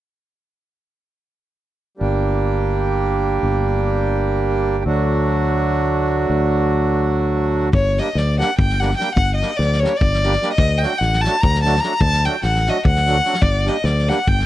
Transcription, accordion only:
1.97 G3 A#3 D4
2.02 G4
4.84 F#3 A3 D4 F#4
7.98 G3 A#3 D4 G4
8.38 G3 A#3 D4 G4
8.79 G3 A#3 D4 G4
8.98 G3 A#3 D4 G4
9.40 G3 A#3 D4 G4
9.82 G3 A#3 D4 G4
10.23 G3 A#3 D4 G4
10.42 G3 A#3 D4 G4
10.81 F#3 A3 D4 F#4
11.25 F#3 A3 D4 F#4
11.64 F#3 A3 D4 F#4
11.83 F#3 A3 D4 F#4
12.25 F#3 A3 D4 F#4
12.68 F#3 A3 D4 F#4
13.06 F#3 A3 D4 F#4
13.24 F#3 A3 D4 F#4
13.65 G3 A#3 D4 G4
14.07 G3 A#3 D4 G4

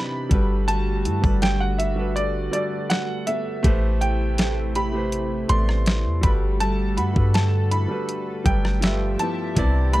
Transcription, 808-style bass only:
0.31 G1
1.06 G2
1.24 G1
3.64 A1
5.50 A1
6.05 E2
6.24 G1
6.98 G2
7.16 G2
8.46 G1
9.57 C2

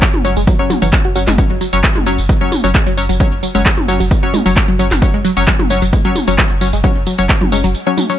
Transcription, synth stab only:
0.25 F#3 C#4 C#5
0.59 F#3 C#4 C#5
0.82 F#3 C#4 C#5
1.16 F#3 C#4 C#5
1.38 F#3 C#4 C#5
1.73 F#3 C#4 C#5
2.06 F#3 C#4 C#5
2.41 F#3 C#4 C#5
2.64 F#3 C#4 C#5
2.97 F#3 C#4 C#5
3.20 F#3 C#4 C#5
3.55 F#3 C#4 C#5
3.88 F#3 C#4 C#5
4.23 F#3 C#4 C#5
4.46 F#3 C#4 C#5
4.79 F#3 C#4 C#5
5.02 F#3 C#4 C#5
5.37 F#3 C#4 C#5
5.70 F#3 C#4 C#5
6.05 F#3 C#4 C#5
6.28 F#3 C#4 C#5
6.61 F#3 C#4 C#5
6.84 F#3 C#4 C#5
7.18 F#3 C#4 C#5
7.52 F#3 C#4 C#5
7.87 F#3 C#4 C#5
8.10 F#3 C#4 C#5

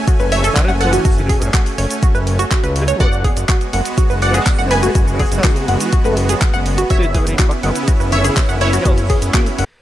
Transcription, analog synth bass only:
0.20 F#1
0.69 F#1
1.05 F#1
1.42 F#1
1.78 F#1
2.15 F#1
2.64 C#2
3.00 F#1
3.37 F#1
3.73 F#1
4.10 F#1
4.59 F#1
4.95 F#1
5.32 F#1
5.68 F#1
6.05 F#1
6.54 F#1
6.90 F#1
7.27 F#1
7.64 F#1
8.00 F#1
8.49 F#1
8.86 F#1
9.22 F#1
9.59 F#1

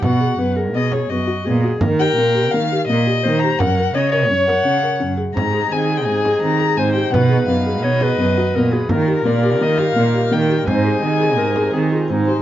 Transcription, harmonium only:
5.36 C3 G#3 D#4
7.11 D#3 F#4 B4
8.89 G3 F4
10.68 C3 G#3 D#4

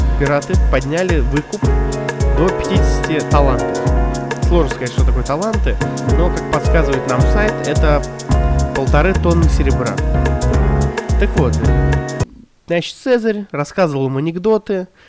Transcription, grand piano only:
Already playing: C#3 G#3 B3 F4
1.62 C#3 A3 F#4
1.67 G#4
1.92 A4 D#5
2.20 G#4 C#5
2.36 F#4 B4
2.48 D#4 A4
2.64 C#4 F#4
2.73 C#3 A#3 D#4
2.78 F#4
3.31 A#3 D#4
3.48 C#4 F#4
3.59 F4 A#4
3.75 F#4 B4
3.85 C#3 G#3 B3
3.90 D#4
3.96 F4
5.80 C#3 G#3 B3 F4
6.07 C#3 A3 F#4
6.12 G#4
6.53 B4 F5
6.65 A4 D#5
6.81 G#4 C#5
6.92 F#4 B4
7.09 D#4 G#4
7.18 C#3 A#3 D#4
7.23 F#4
8.29 C#3 G#3 B3
8.34 F4
9.69 C#3 G#3 B3 F4
9.98 A#3 D#4
10.14 B3 F4
10.26 D#4 G#4
10.42 F4 B4
10.51 A3 F#4
10.56 G4
10.63 G#4
11.62 C#3 A#3 D#4
11.67 F#4
12.20 B4 D#5

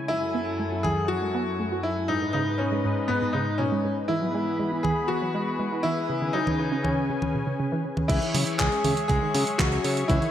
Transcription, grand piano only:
0.08 E4
0.83 G#4
1.08 F#4
1.83 E4
2.08 D#4
2.33 D#4
2.58 C#4
3.08 B3
3.33 D#4
3.58 C#4
4.08 E4
4.83 G#4
5.08 F#4
5.83 E4
6.33 D#4
6.83 C#4
8.08 E3 E4
8.58 G#3 G#4
9.08 G#3 G#4
9.58 F#3 F#4
10.08 E3 E4

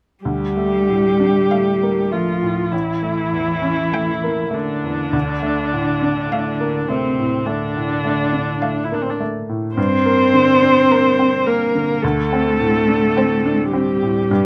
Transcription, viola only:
0.25 G4
2.12 F4
2.72 E4
4.54 D4
6.89 C4
7.46 D4
8.85 E4
8.94 D4
9.02 C4
9.10 D4
9.76 C5
11.47 A#4
12.02 A4
13.72 G4

